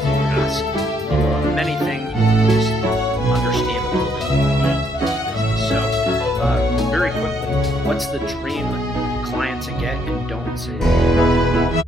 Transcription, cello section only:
X:1
M:3/4
L:1/8
Q:1/4=166
K:Ddor
V:1 name="Cello section" clef=bass
^C,2 z4 | D,2 z4 | [K:Bmix] A,,2 z4 | B,,2 z4 |
C,2 z4 | A,,2 z4 | B,,2 z4 | C,2 z4 |
B,,2 B,,4 | C,2 B,,4 | B,,4- B,, E, |]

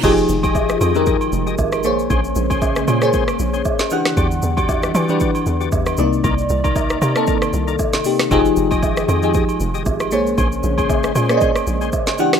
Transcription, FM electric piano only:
X:1
M:4/4
L:1/16
Q:"Swing 16ths" 1/4=116
K:Fm
V:1 name="FM electric piano"
[F,EGA]6 z [F,EGB]6 z [B,Acd]2- | [B,Acd]4 z3 [B,Acd]6 z [=E,=DG^f]2- | [=E,=DG^f]4 z3 [E,DG=B]6 z [C,_B,_E=d]2- | [C,B,E=d]4 z3 [C,B,E=A]6 z [C,B,EG]2 |
[F,EGA]6 z [F,EGA]6 z [B,Acd]2- | [B,Acd]4 z3 [B,Ac=de]6 z [=E,=DG^f]2 |]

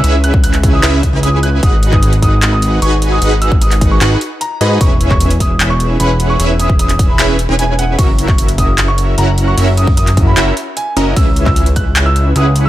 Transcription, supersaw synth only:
X:1
M:4/4
L:1/16
Q:1/4=151
K:G#m
V:1 name="Supersaw synth"
[CEGBe]8 [CEGBe]2 z [CEGBg]4- [CEGBg] | [DFGBf]12 [DFGBg]4 | [DFGBf]8 [DFGBf]2 z4 [DFGBd]2 | [CEe]12 [CEGBf]4 |
[CEGBe]8 [CEGBe]2 z [CEGBg]4- [CEGBg] | [CEFAe]12 [CEFAf]4 | [CEFAe]8 [CEFAe]2 z4 [CEFAd]2 | [CBe]12 [CEGBf]4 |]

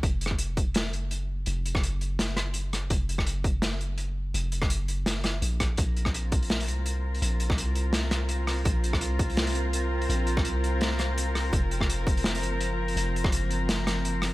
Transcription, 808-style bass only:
X:1
M:4/4
L:1/8
Q:"Swing 16ths" 1/4=167
K:Fphr
V:1 name="808-style bass" clef=bass
F,,,4- F,,, G,,,3 | F,,,2 G,,,6 | F,,,2 G,,,6 | F,,,2 G,,,4 B,,,2 |
B,,,4- B,,, C,,3 | B,,,2 C,,6 | B,,,2 C,,6 | B,,,2 C,,6 |
F,,,4- F,,, G,,,3 | F,,,2 G,,,6 |]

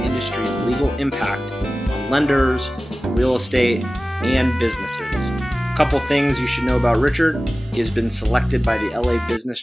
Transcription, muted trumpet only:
X:1
M:4/4
L:1/8
Q:"Swing" 1/4=154
K:Gmix
V:1 name="Muted trumpet"
z8 | z8 | z3 ^F G A B c | B A G ^F =F G B A |
_B3 z4 z | z4 B D F A |]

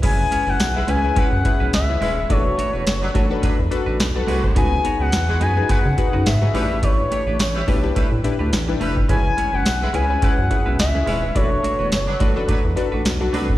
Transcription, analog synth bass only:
X:1
M:4/4
L:1/16
Q:"Swing 16ths" 1/4=106
K:F#m
V:1 name="Analog synth bass" clef=bass
F,,,2 z F,,, B,,,2 C,,2 F,, F,, z B,,, C,,2 ^D,,,2 | E,,,2 z E,,, F,,,2 A,,,2 E,, E,, z A,,, B,,,2 ^B,,,2 | C,,2 z C,, E,,2 F,,2 C, C, z F,, G,,2 A,,,2- | A,,,2 z A,,, A,,,2 B,,,2 A,, A,, z D,, A,,,2 ^E,,,2 |
F,,,2 z F,,, B,,,2 C,,2 F,, F,, z B,,, C,,2 ^D,,,2 | E,,,2 z E,,, F,,,2 A,,,2 E,, E,, z A,,, B,,,2 ^B,,,2 |]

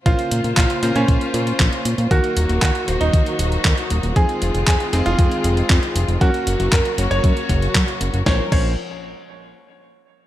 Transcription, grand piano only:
X:1
M:4/4
L:1/16
Q:1/4=117
K:Bbm
V:1 name="Grand piano"
F3 z F3 D8 z | G3 z G3 E8 z | A3 z A3 F8 z | G3 z B3 d8 z |
d z d2 z12 |]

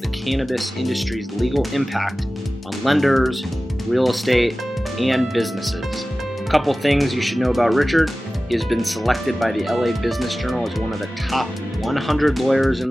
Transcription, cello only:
X:1
M:4/4
L:1/16
Q:"Swing 16ths" 1/4=112
K:Am
V:1 name="Cello" clef=bass
A,,2 z G,, G,, G,,2 z3 A,, A,, z2 G,, G,, | A,,2 z G,, G,, G,,2 z2 E,, z G,, A,,2 A,, z | A,,3 G,, z G,, z A,, z2 A,,2 z2 G,, G,, | A,,3 G,, z A,, z G,, z2 C,2 z A,, E,, F,, |
G,,3 F,, z F,, z G,, z2 G,,2 z2 F,, F,, | G,,3 F,, z G,, z F,, z2 A,,2 z G,, F,, G,, |]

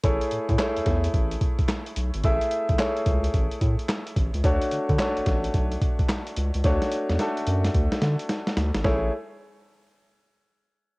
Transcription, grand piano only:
X:1
M:4/4
L:1/8
Q:"Swing 16ths" 1/4=109
K:A
V:1 name="Grand piano"
[A,EGc]2 [A,EGc]4 z2 | [A,EGe]2 [A,EGc]4 z2 | [A,DFc]2 [A,DFc]4 z2 | [A,DFc]2 [A,DFA]4 z2 |
[A,EGc] z6 z |]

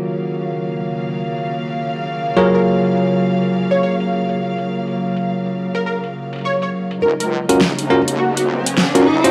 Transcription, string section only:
X:1
M:4/4
L:1/8
Q:"Swing 16ths" 1/4=103
K:Ebm
V:1 name="String section" clef=bass
[D,G,B,f]8- | [D,G,B,f]8- | [D,G,B,f]8 | [D,G,B,E]8 |]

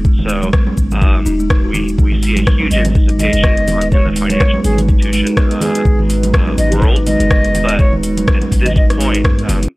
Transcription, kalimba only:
X:1
M:4/4
L:1/16
Q:"Swing 16ths" 1/4=124
K:G#m
V:1 name="Kalimba"
G, z G, z2 C z2 D F, D G, D, F F, z | G, z G, z2 C z2 D F, G, G B, B, B, z | G, z G, z2 C z2 D F, G, G z B, B, z | G, z G, z B, C z2 D F, G, G z B, B, z |
G, z G, z B, C z2 D F, G, G z B, B, z |]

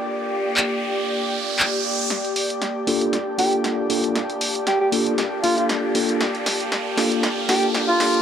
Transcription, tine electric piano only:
X:1
M:4/4
L:1/8
Q:"Swing 16ths" 1/4=117
K:Gm
V:1 name="Tine electric piano"
[B,DFGA]8 | z3 [B,DFGA] z [B,DFGA]2 [B,DFGA] | z3 [B,DFGA] z [B,DFGA]2 [B,DFGA] | z3 [B,DFGA] z [B,DFGA]2 [B,DFGA] |]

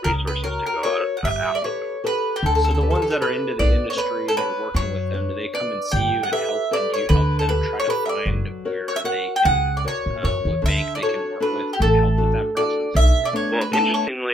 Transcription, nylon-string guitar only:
X:1
M:3/4
L:1/8
Q:"Swing" 1/4=154
K:Bm
V:1 name="Nylon-string guitar"
C,2 [F^Ac]2 [FAc]2 | G,2 [GAB]2 [GAB]2 | D,2 [GAB]2 [GAB]2 | B,2 [Bcd]2 [Bcd]2 |
F,2 [DBc]2 [Bd]2 | G,2 [GAB]2 [GAB]2 | D,2 [GAB]2 [GAB]2 | F,2 [F^Ac]2 [FAc]2 |
C,2 [F^Ac]2 [FAc]2 | D,2 [DFA]2 [DFA]2 | A,2 [DFA]2 [DFA]2 | B,,2 [A,B,D]2 [A,B,D]2 |]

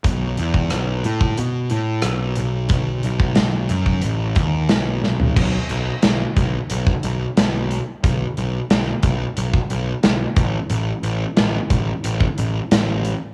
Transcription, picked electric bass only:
X:1
M:4/4
L:1/8
Q:1/4=90
K:Bmix
V:1 name="Picked electric bass" clef=bass
B,,, E,, B,,, A,, B,, A,, B,,, B,,, | B,,, B,,, B,,, F,, A,,, D,, B,,, B,,, | B,,, B,,, B,,, B,,, B,,, B,,, B,,,2 | B,,, B,,, B,,, B,,, B,,, B,,, B,,, A,,, |
A,,, A,,, A,,, A,,, A,,, A,,, A,,,2 |]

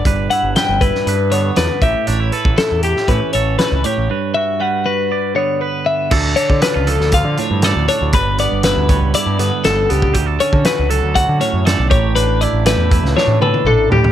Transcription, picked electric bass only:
X:1
M:4/4
L:1/16
Q:1/4=119
K:Glyd
V:1 name="Picked electric bass" clef=bass
G,,,2 z G,,, z G,,,2 z G,,4 E,, z A,,, z | A,,,2 z A,,, z E,,2 z A,, z A,,,2 z C,, z A,,, | z16 | D,,2 z D, z C,,2 D,,2 D, z G,,2 D,, z D,, |
G,,,3 G,,,2 D,,2 C,, z G,, G,, z G,,,2 C,,2 | D,,2 z D, z C,,2 D,,2 D, z F,,2 B,,, A,,,2- | A,,,3 A,,,2 E,,2 C,, z A,, A,, z A,,,2 A,,2 |]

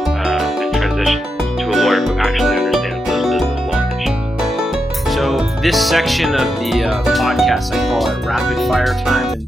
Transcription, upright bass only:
X:1
M:4/4
L:1/8
Q:"Swing" 1/4=180
K:Bm
V:1 name="Upright bass" clef=bass
D,,4 A,,,4 | B,,,4 F,,,4 | B,,,2 D,,2 C,,2 B,,,2 | A,,,4 E,,,4 |
A,,,4 E,,,4 | B,,,4 F,,,4 | B,,,4 F,,,4 |]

